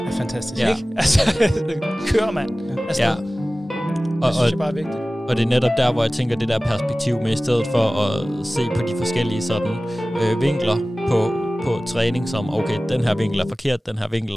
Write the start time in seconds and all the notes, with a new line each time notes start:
Already playing: A4
0.06 A2 A3 C4 D#4
0.56 A3
1.02 D3 A#3 F#4 C5
1.36 A#4
1.49 D#3
1.81 F#3 D5
1.97 G2 A#3 D4 F4
2.43 A#3
2.77 C5
2.89 G2
3.38 D3
3.70 D#3 B4
3.86 E3 G3 D4 E4
4.35 G3
4.82 A2 A3 C#4 E4 G4
5.32 A3
5.65 E5
5.82 D3 A3 D4 F#4
6.30 A3
6.61 D5
6.78 D3 C#5
7.12 F#4
7.27 D3
7.59 C#3 C5
7.75 C3 G3 A#3 D#4
8.21 D3
8.55 D#3 A#4
8.70 F3 C4 D#4 C5
9.02 A4
9.18 C4
9.50 C5
9.65 A#2 A#4
9.98 A4
10.13 F3 A#4
10.47 C5
10.62 A#2 F4
10.97 G4
11.11 F3 F4
11.59 A#2 A4
12.08 C3
12.42 D3
12.57 D#3 G3 C#4 D#4 A#4
13.08 G3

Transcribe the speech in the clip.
er fantastisk. Ja. Ikke? Altså, kør mand. Ja. Afsted. Ja. Det Og, synes og, jeg bare er vigtigt. Og det er netop der, hvor jeg tænker det der perspektiv med, i stedet for at se på de forskellige sådan øh, vinkler på, på træning, som okay, den her vinkel er forkert, den her vinkel